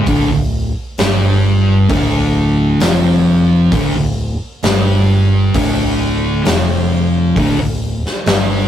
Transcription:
0, 0, Header, 1, 4, 480
1, 0, Start_track
1, 0, Key_signature, -1, "minor"
1, 0, Tempo, 910470
1, 44, Time_signature, 4, 2, 24, 8
1, 4572, End_track
2, 0, Start_track
2, 0, Title_t, "Distorted electric guitar"
2, 0, Program_c, 0, 30
2, 38, Note_on_c, 0, 38, 90
2, 44, Note_on_c, 0, 50, 92
2, 148, Note_off_c, 0, 38, 0
2, 154, Note_on_c, 0, 38, 72
2, 157, Note_off_c, 0, 50, 0
2, 352, Note_off_c, 0, 38, 0
2, 522, Note_on_c, 0, 43, 91
2, 526, Note_on_c, 0, 55, 91
2, 997, Note_off_c, 0, 43, 0
2, 999, Note_off_c, 0, 55, 0
2, 999, Note_on_c, 0, 38, 84
2, 1006, Note_on_c, 0, 50, 104
2, 1476, Note_off_c, 0, 38, 0
2, 1479, Note_off_c, 0, 50, 0
2, 1488, Note_on_c, 0, 41, 81
2, 1491, Note_on_c, 0, 53, 105
2, 1959, Note_off_c, 0, 41, 0
2, 1961, Note_off_c, 0, 53, 0
2, 1969, Note_on_c, 0, 38, 86
2, 1974, Note_on_c, 0, 50, 90
2, 2080, Note_off_c, 0, 38, 0
2, 2082, Note_off_c, 0, 50, 0
2, 2087, Note_on_c, 0, 38, 75
2, 2278, Note_off_c, 0, 38, 0
2, 2446, Note_on_c, 0, 43, 82
2, 2450, Note_on_c, 0, 55, 100
2, 2918, Note_off_c, 0, 43, 0
2, 2920, Note_off_c, 0, 55, 0
2, 2928, Note_on_c, 0, 38, 92
2, 2933, Note_on_c, 0, 50, 107
2, 3398, Note_off_c, 0, 38, 0
2, 3401, Note_off_c, 0, 50, 0
2, 3407, Note_on_c, 0, 41, 90
2, 3414, Note_on_c, 0, 53, 104
2, 3877, Note_off_c, 0, 41, 0
2, 3881, Note_off_c, 0, 53, 0
2, 3892, Note_on_c, 0, 38, 86
2, 3897, Note_on_c, 0, 50, 93
2, 4000, Note_off_c, 0, 38, 0
2, 4002, Note_off_c, 0, 50, 0
2, 4008, Note_on_c, 0, 38, 76
2, 4197, Note_off_c, 0, 38, 0
2, 4362, Note_on_c, 0, 43, 91
2, 4364, Note_on_c, 0, 55, 94
2, 4572, Note_off_c, 0, 43, 0
2, 4572, Note_off_c, 0, 55, 0
2, 4572, End_track
3, 0, Start_track
3, 0, Title_t, "Fingered electric bass"
3, 0, Program_c, 1, 33
3, 33, Note_on_c, 1, 26, 94
3, 148, Note_off_c, 1, 26, 0
3, 151, Note_on_c, 1, 26, 72
3, 381, Note_off_c, 1, 26, 0
3, 518, Note_on_c, 1, 31, 97
3, 981, Note_off_c, 1, 31, 0
3, 999, Note_on_c, 1, 26, 99
3, 1462, Note_off_c, 1, 26, 0
3, 1477, Note_on_c, 1, 29, 89
3, 1940, Note_off_c, 1, 29, 0
3, 1958, Note_on_c, 1, 26, 92
3, 2073, Note_off_c, 1, 26, 0
3, 2077, Note_on_c, 1, 26, 76
3, 2304, Note_off_c, 1, 26, 0
3, 2442, Note_on_c, 1, 31, 92
3, 2902, Note_off_c, 1, 31, 0
3, 2922, Note_on_c, 1, 26, 99
3, 3381, Note_off_c, 1, 26, 0
3, 3401, Note_on_c, 1, 29, 94
3, 3860, Note_off_c, 1, 29, 0
3, 3879, Note_on_c, 1, 26, 93
3, 3992, Note_off_c, 1, 26, 0
3, 4002, Note_on_c, 1, 26, 76
3, 4225, Note_off_c, 1, 26, 0
3, 4356, Note_on_c, 1, 31, 100
3, 4572, Note_off_c, 1, 31, 0
3, 4572, End_track
4, 0, Start_track
4, 0, Title_t, "Drums"
4, 33, Note_on_c, 9, 46, 54
4, 37, Note_on_c, 9, 36, 103
4, 86, Note_off_c, 9, 46, 0
4, 90, Note_off_c, 9, 36, 0
4, 516, Note_on_c, 9, 46, 50
4, 522, Note_on_c, 9, 38, 97
4, 568, Note_off_c, 9, 46, 0
4, 575, Note_off_c, 9, 38, 0
4, 997, Note_on_c, 9, 46, 55
4, 1000, Note_on_c, 9, 36, 102
4, 1050, Note_off_c, 9, 46, 0
4, 1052, Note_off_c, 9, 36, 0
4, 1478, Note_on_c, 9, 46, 57
4, 1485, Note_on_c, 9, 38, 115
4, 1530, Note_off_c, 9, 46, 0
4, 1537, Note_off_c, 9, 38, 0
4, 1961, Note_on_c, 9, 36, 107
4, 1961, Note_on_c, 9, 46, 58
4, 2014, Note_off_c, 9, 36, 0
4, 2014, Note_off_c, 9, 46, 0
4, 2440, Note_on_c, 9, 46, 55
4, 2447, Note_on_c, 9, 38, 111
4, 2492, Note_off_c, 9, 46, 0
4, 2499, Note_off_c, 9, 38, 0
4, 2923, Note_on_c, 9, 36, 111
4, 2923, Note_on_c, 9, 46, 63
4, 2975, Note_off_c, 9, 46, 0
4, 2976, Note_off_c, 9, 36, 0
4, 3403, Note_on_c, 9, 46, 58
4, 3410, Note_on_c, 9, 38, 111
4, 3455, Note_off_c, 9, 46, 0
4, 3462, Note_off_c, 9, 38, 0
4, 3882, Note_on_c, 9, 36, 101
4, 3882, Note_on_c, 9, 46, 55
4, 3934, Note_off_c, 9, 36, 0
4, 3935, Note_off_c, 9, 46, 0
4, 4248, Note_on_c, 9, 38, 28
4, 4301, Note_off_c, 9, 38, 0
4, 4356, Note_on_c, 9, 46, 51
4, 4363, Note_on_c, 9, 38, 110
4, 4409, Note_off_c, 9, 46, 0
4, 4416, Note_off_c, 9, 38, 0
4, 4572, End_track
0, 0, End_of_file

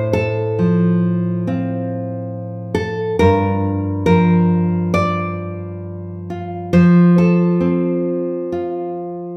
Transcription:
0, 0, Header, 1, 2, 480
1, 0, Start_track
1, 0, Tempo, 875912
1, 1748, Time_signature, 4, 2, 24, 8
1, 2710, Tempo, 895522
1, 5076, End_track
2, 0, Start_track
2, 0, Title_t, "Nylon-string guitar"
2, 0, Program_c, 0, 24
2, 0, Note_on_c, 0, 45, 69
2, 0, Note_on_c, 0, 72, 89
2, 68, Note_off_c, 0, 72, 0
2, 73, Note_on_c, 0, 69, 88
2, 322, Note_on_c, 0, 53, 57
2, 807, Note_on_c, 0, 60, 45
2, 810, Note_on_c, 0, 65, 46
2, 1498, Note_off_c, 0, 69, 0
2, 1504, Note_on_c, 0, 69, 84
2, 1721, Note_off_c, 0, 45, 0
2, 1745, Note_off_c, 0, 69, 0
2, 1749, Note_on_c, 0, 70, 90
2, 1757, Note_on_c, 0, 43, 68
2, 1766, Note_off_c, 0, 60, 0
2, 1773, Note_off_c, 0, 65, 0
2, 2218, Note_off_c, 0, 70, 0
2, 2223, Note_off_c, 0, 53, 0
2, 2225, Note_on_c, 0, 53, 60
2, 2225, Note_on_c, 0, 70, 83
2, 2704, Note_off_c, 0, 70, 0
2, 2706, Note_on_c, 0, 74, 101
2, 3436, Note_on_c, 0, 65, 45
2, 3664, Note_off_c, 0, 53, 0
2, 3664, Note_off_c, 0, 74, 0
2, 3666, Note_on_c, 0, 53, 73
2, 3667, Note_on_c, 0, 72, 87
2, 3670, Note_off_c, 0, 43, 0
2, 3903, Note_off_c, 0, 72, 0
2, 3908, Note_on_c, 0, 69, 79
2, 4135, Note_on_c, 0, 60, 59
2, 4626, Note_off_c, 0, 65, 0
2, 4628, Note_on_c, 0, 65, 43
2, 5076, Note_off_c, 0, 53, 0
2, 5076, Note_off_c, 0, 60, 0
2, 5076, Note_off_c, 0, 65, 0
2, 5076, Note_off_c, 0, 69, 0
2, 5076, End_track
0, 0, End_of_file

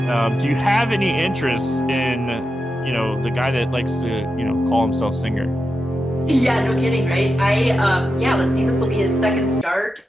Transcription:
0, 0, Header, 1, 4, 480
1, 0, Start_track
1, 0, Key_signature, -4, "minor"
1, 0, Tempo, 500000
1, 9230, End_track
2, 0, Start_track
2, 0, Title_t, "Synth texture"
2, 0, Program_c, 0, 99
2, 0, Note_on_c, 0, 80, 77
2, 3715, Note_off_c, 0, 80, 0
2, 9230, End_track
3, 0, Start_track
3, 0, Title_t, "Ambient pad"
3, 0, Program_c, 1, 92
3, 3697, Note_on_c, 1, 65, 71
3, 4068, Note_on_c, 1, 68, 64
3, 6319, Note_on_c, 1, 75, 67
3, 9230, Note_off_c, 1, 65, 0
3, 9230, Note_off_c, 1, 68, 0
3, 9230, Note_off_c, 1, 75, 0
3, 9230, End_track
4, 0, Start_track
4, 0, Title_t, "Synth drone"
4, 0, Program_c, 2, 95
4, 0, Note_on_c, 2, 41, 66
4, 0, Note_on_c, 2, 48, 67
4, 3682, Note_off_c, 2, 41, 0
4, 3691, Note_off_c, 2, 48, 0
4, 3694, Note_on_c, 2, 41, 72
4, 3702, Note_on_c, 2, 48, 69
4, 9230, Note_off_c, 2, 41, 0
4, 9230, Note_off_c, 2, 48, 0
4, 9230, End_track
0, 0, End_of_file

